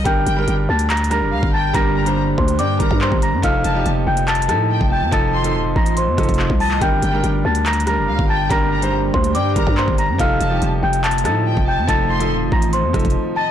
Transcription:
<<
  \new Staff \with { instrumentName = "Celesta" } { \time 4/4 \key g \minor \tempo 4 = 142 <g'' g'''>4 r8 <a'' a'''>8 <bes'' bes'''>8 <bes'' bes'''>4 <a'' a'''>8 | <bes'' bes'''>4 r8 <c'' c'''>8 <d'' d'''>4 <c'' c'''>8 <bes'' bes'''>8 | <f'' f'''>4 r8 <g'' g'''>8 <a'' a'''>8 <a'' a'''>4 <g'' g'''>8 | <a'' a'''>4 r8 <bes'' bes'''>8 <c'' c'''>4. <a'' a'''>8 |
<g'' g'''>4 r8 <a'' a'''>8 <bes'' bes'''>8 <bes'' bes'''>4 <a'' a'''>8 | <bes'' bes'''>4 r8 <c'' c'''>8 <d'' d'''>4 <c'' c'''>8 <bes'' bes'''>8 | <f'' f'''>4 r8 <g'' g'''>8 <a'' a'''>8 <a'' a'''>4 <g'' g'''>8 | <a'' a'''>4 r8 <bes'' bes'''>8 <c'' c'''>4. <a'' a'''>8 | }
  \new Staff \with { instrumentName = "Violin section" } { \time 4/4 \key g \minor r8 g''8 r2 f''8 g''8 | r8 bes''8 r4 g''8 bes''8 r4 | r8 a''8 r2 g''8 a''8 | r8 c'''8 r2 r8 ees''8 |
r8 g''8 r2 f''8 g''8 | r8 bes''8 r4 g''8 bes''8 r4 | r8 a''8 r2 g''8 a''8 | r8 c'''8 r2 r8 ees''8 | }
  \new Staff \with { instrumentName = "Felt piano" } { \time 4/4 \key g \minor <g d' bes'>8 r16 <g d' bes'>4 r8. <g d' bes'>4 r8 | <g d' bes'>8 r16 <g d' c''>4 r8. <g d' bes'>4 r8 | <f ees' a'>8 r16 <f ees' g'>4 r8. <f ees' a'>4 r8 | <f ees' a'>8 r16 <f ees' a'>4 r8. <f ees' a'>4 r8 |
<g d' bes'>8 r16 <g d' bes'>4 r8. <g d' bes'>4 r8 | <g d' bes'>8 r16 <g d' c''>4 r8. <g d' bes'>4 r8 | <f ees' a'>8 r16 <f ees' g'>4 r8. <f ees' a'>4 r8 | <f ees' a'>8 r16 <f ees' a'>4 r8. <f ees' a'>4 r8 | }
  \new Staff \with { instrumentName = "Ambient pad" } { \time 4/4 \key g \minor <d g bes g'>1~ | <d g bes g'>1 | <ees a c' f'>1~ | <ees a c' f'>1 |
<d g bes g'>1~ | <d g bes g'>1 | <ees a c' f'>1~ | <ees a c' f'>1 | }
  \new Staff \with { instrumentName = "808-style bass" } { \clef bass \time 4/4 \key g \minor g,,8 g,,8 g,,8 d,4~ d,16 f,,16 d,16 g,,8. | g,,4. d,8 g,8 g,,16 g,8 g,,8 g,16 | f,,8 f,,8 f,,8 f,,4 a,8. f,,8 f,16 | f,,4 ees,,16 f,,16 a,,8. f,16 f,,16 f,,8 c,8. |
g,,8 g,,8 g,,8 d,4~ d,16 f,,16 d,16 g,,8. | g,,4. d,8 g,8 g,,16 g,8 g,,8 g,16 | f,,8 f,,8 f,,8 f,,4 a,8. f,,8 f,16 | f,,4 ees,,16 f,,16 a,,8. f,16 f,,16 f,,16 r4 | }
  \new DrumStaff \with { instrumentName = "Drums" } \drummode { \time 4/4 <hh bd>8 hh8 hh8. hh16 \tuplet 3/2 { <hc hh>16 hh16 hh16 <hh ss>16 r16 r16 } r16 bd8. | <hh bd>8. hh16 r8 bd16 hh16 hh8 <hh bd>16 bd16 hc16 bd16 hh8 | <hh bd>8 hh8 hh8. hh16 \tuplet 3/2 { <hc hh>16 hh16 hh16 <hh ss>16 r16 r16 } r16 bd8. | <hh bd>8. hh16 r8 bd16 hh16 hh8 <hh bd ss>32 hh32 <hh bd>32 hh32 <hc ss>16 bd16 hho16 hc16 |
<hh bd>8 hh8 hh8. hh16 \tuplet 3/2 { <hc hh>16 hh16 hh16 <hh ss>16 r16 r16 } r16 bd8. | <hh bd>8. hh16 r8 bd16 hh16 hh8 <hh bd>16 bd16 hc16 bd16 hh8 | <hh bd>8 hh8 hh8. hh16 \tuplet 3/2 { <hc hh>16 hh16 hh16 <hh ss>16 r16 r16 } r16 bd8. | <hh bd>8. hh16 r8 bd16 hh16 hh8 <hh bd ss>32 hh32 <hh bd>32 hh32 r4 | }
>>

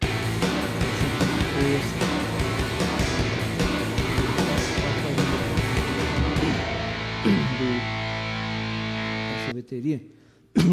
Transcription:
<<
  \new Staff \with { instrumentName = "Distorted electric guitar" } { \clef bass \time 4/4 \key d \minor \tempo 4 = 151 <a, e a>8 <a, e>8 <d a d'>8 <a, e>8 <a, e a>8 <d a d'>4 <e b e'>8 | <a, e a>8 <a, e>8 <d a d'>8 <a, e>8 <a, e a>8 <d a d'>4 <e b e'>8 | <a, e a>8 <a, e>8 <d a d'>8 <a, e>8 <a, e a>8 <d a d'>4 <e b e'>8 | <a, e a>8 <a, e>8 <d a d'>8 <a, e>8 <a, e a>8 <d a d'>8 <d a d'>4 |
<a, e a>1~ | <a, e a>1 | }
  \new Staff \with { instrumentName = "Distorted electric guitar" } { \clef bass \time 4/4 \key d \minor <a, e a>8 <a, e>8 <d a d'>8 <a, e>8 <a, e a>8 <d a d'>4 <e b e'>8 | <a, e a>8 <a, e>8 <d a d'>8 <a, e>8 <a, e a>8 <d a d'>4 <e b e'>8 | <a, e a>8 <a, e>8 <d a d'>8 <a, e>8 <a, e a>8 <d a d'>4 <e b e'>8 | <a, e a>8 <a, e>8 <d a d'>8 <a, e>8 <a, e a>8 <d a d'>8 <d a d'>4 |
<a, e a>1~ | <a, e a>1 | }
  \new Staff \with { instrumentName = "Picked electric bass" } { \clef bass \time 4/4 \key d \minor a,,8 a,,8 d,8 a,,8 a,,8 d,4 e,8 | a,,8 a,,8 d,8 a,,8 a,,8 d,4 e,8 | a,,8 a,,8 d,8 a,,8 a,,8 d,4 e,8 | a,,8 a,,8 d,8 a,,8 a,,8 d,8 d,4 |
a,,1~ | a,,1 | }
  \new DrumStaff \with { instrumentName = "Drums" } \drummode { \time 4/4 <hho bd>8 hho8 <hho sn>8 hho8 <hho bd>8 <hho bd>8 <hho sn>8 <hho bd>8 | <hho bd>8 hho8 <hho sn>8 hho8 <hho bd>8 <hho bd>8 <hho sn>8 <cymc bd>8 | bd8 hho8 <hho sn>8 hho8 <hho bd>8 <hho bd>8 <hho sn>8 <cymc bd>8 | bd8 hho8 <hho sn>8 hho8 <hho bd>8 <hho bd>8 sn8 tomfh8 |
<cymc bd>4 r4 r4 r4 | r4 r4 r4 r4 | }
>>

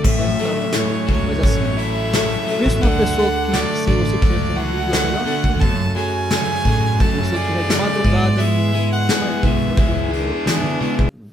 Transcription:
<<
  \new Staff \with { instrumentName = "Fiddle" } { \time 4/4 \key a \major \tempo 4 = 86 e''4 cis''8 cis''4 e''4. | fis''4 d''8 d''4 fis''4. | a''8 gis''4. a''8 d''4. | e''8. fis''8. e''4 d'4. | }
  \new Staff \with { instrumentName = "Steel-string acoustic guitar" } { \time 4/4 \key a \major <a, e fis a cis' a'>8 <fis a cis' a'>8 <a, e fis a cis' a'>8 <fis a cis' a'>8 <fis a cis' a'>4 <a, e fis a cis' a'>8 <fis a cis' a'>8 | <d fis a d' a'>8 <a d' a'>8 <d fis a d' a'>8 <a d' a'>8 <fis a d' a'>4 <fis a d' a'>8 <a d' a'>8 | <fis, cis fis a cis'>8 <fis a cis' gis'>8 <fis, cis fis a cis' gis'>8 <fis a cis' gis'>8 <fis a>4 <fis, cis fis a gis'>8 <b e' gis'>8 | <gis b e' gis'>8 <b e' gis'>8 <gis b e' gis'>8 <b e' gis'>8 <gis b e' gis'>4 <gis b e' gis'>8 <b e' gis'>8 | }
  \new Staff \with { instrumentName = "Overdriven electric guitar" } { \clef bass \time 4/4 \key a \major a,8 fis8 a8 fis8 cis'8 e'8 a8 fis8 | d8 d8 a8 d8 d'8 fis'8 a8 d8 | fis,8 fis8 a8 fis8 cis'8 gis'8 a8 gis8 | gis8 gis8 b8 gis8 e'8 gis'8 b8 gis8 | }
  \new Staff \with { instrumentName = "Fingered electric bass" } { \clef bass \time 4/4 \key a \major a,,8 r4 cis,8 a,,4.~ a,,16 a,,16 | d,4. a,,8 cis,4.~ cis,16 cis,16 | fis,8 r4 a,8 fis,4. gis,8~ | gis,4. b,,8 cis,4 e16 d16 cis16 b,16 | }
  \new DrumStaff \with { instrumentName = "Drums" } \drummode { \time 4/4 <cymc bd>8 hho8 <hho sn>8 <hho bd>8 <hho bd>8 hho8 <hho sn>8 hho16 bd16 | <hho bd>8 hho8 <hho sn>8 <hho bd>8 <hho bd>8 hho8 <hho sn>8 hho16 bd16 | <hho bd>8 hho8 <hho sn>8 <hho bd>8 <hho bd>8 hho8 <hho sn>8 <hho bd>8 | hho8 hho8 <hho sn>8 <hho bd>8 <hho bd>8 hho8 <hho sn>8 hho16 bd16 | }
>>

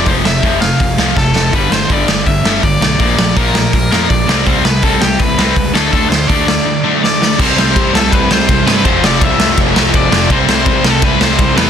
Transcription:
<<
  \new Staff \with { instrumentName = "Overdriven electric guitar" } { \time 4/4 \key c \major \tempo 4 = 164 c''8 e''4 f''4. a'4 | b'8 c''8 d''4 e''4 d''8 d''8 | d''4 bes'4 bes'8 bes'8 d''4 | c''8 b'8 a'8 g'8 b'4. a'8 |
a'8 c''8 d''2 d''4 | c''8 c''4 a'8 b'8 c''4 b'8 | c''8 d''8 e''4 r4 d''4 | c''8 c''4 a'8 b'8 c''4 b'8 | }
  \new Staff \with { instrumentName = "Distorted electric guitar" } { \clef bass \time 4/4 \key c \major r1 | r1 | r1 | r1 |
r1 | <c e g c' e'>2.~ <c e g c' e'>8 <c e g c' e'>8 | <f a c' f'>2.~ <f a c' f'>8 <f a c' f'>8 | <c e g c' e'>2.~ <c e g c' e'>8 <c e g c' e'>8 | }
  \new Staff \with { instrumentName = "Distorted electric guitar" } { \clef bass \time 4/4 \key c \major <f, c f>8 <f, c>8 <f, c f>8 <f, c>8 <f, c>8 <f, c f>8 <f, c>8 <f, c>8 | <g, d g>8 <g, d>8 <g, d g>8 <g, d>8 <g, d>8 <g, d g>8 <g, d>8 <g, d>8 | <bes, f bes>8 <bes, f>8 <bes, f bes>8 <bes, f>8 <bes, f>8 <bes, f bes>8 <bes, f>8 <c g c'>8 | <c g c'>8 <c g>8 <c g c'>8 <c g>8 <c g>8 <c g c'>8 <c g>8 <d a d'>8 |
<d a d'>8 <d a>8 <d a d'>8 <d a>8 <d a>8 <d a d'>8 <d a>8 <d a>8 | <c g c'>1 | <f, c f>1 | <c g c'>1 | }
  \new Staff \with { instrumentName = "Distorted electric guitar" } { \clef bass \time 4/4 \key c \major <f, c f>8 <f, c>8 <f, c f>8 <f, c>8 <f, c>8 <f, c f>8 <f, c>8 <f, c>8 | <g, d g>8 <g, d>8 <g, d g>8 <g, d>8 <g, d>8 <g, d g>8 <g, d>8 <g, d>8 | <bes, f bes>8 <bes, f>8 <bes, f bes>8 <bes, f>8 <bes, f>8 <bes, f bes>8 <bes, f>8 <c g c'>8 | <c g c'>8 <c g>8 <c g c'>8 <c g>8 <c g>8 <c g c'>8 <c g>8 <d a d'>8 |
<d a d'>8 <d a>8 <d a d'>8 <d a>8 <d a>8 <d a d'>8 <d a>8 <d a>8 | <c g c'>2.~ <c g c'>8 <c g c'>8 | <f, c f>2.~ <f, c f>8 <f, c f>8 | <c g c'>2.~ <c g c'>8 <c g c'>8 | }
  \new Staff \with { instrumentName = "Picked electric bass" } { \clef bass \time 4/4 \key c \major f,,8 f,,8 f,,4 f,,8 c,8 f,,8 f,,8 | g,,8 g,,8 g,,8 g,,8 g,,8 g,,8 g,,8 b,,8 | bes,,8 bes,,8 bes,,4 bes,,8 f,8 bes,,8 c,8 | c,8 c,8 c,8 c,8 c,8 c,8 cis,8 d,8 |
d,8 d,8 d,4 r2 | c,8 c,8 c8 c,8 c,8 c,8 c,8 g,8 | f,,8 f,,8 c,4 f,,8 c,8 f,,8 f,,8 | c,8 c,8 c8 c,8 c,8 c,8 c,8 e,8 | }
  \new DrumStaff \with { instrumentName = "Drums" } \drummode { \time 4/4 <hho bd>8 sn8 <hho bd>8 sn8 <hho bd>8 sn8 <bd sn>8 sn8 | <hho bd>8 sn8 <hho bd>8 sn8 <hho bd>8 sn8 <hho bd>8 sn8 | <hho bd>8 sn8 <hho bd>8 sn8 <hho bd>8 sn8 <hho bd>8 sn8 | <hho bd>8 sn8 <hho bd>8 sn8 <hho bd>8 sn8 <hho bd>8 sn8 |
<hho bd>8 sn8 <hho bd>8 sn8 r4 sn8 sn8 | <cymc bd>8 sn8 <bd cymr>8 sn8 <bd cymr>8 sn8 <bd cymr>8 sn8 | <bd cymr>8 sn8 <bd cymr>8 sn8 <bd cymr>8 sn8 <bd cymr>8 sn8 | <bd cymr>8 sn8 <bd cymr>8 sn8 <bd cymr>8 sn8 <bd cymr>8 sn8 | }
>>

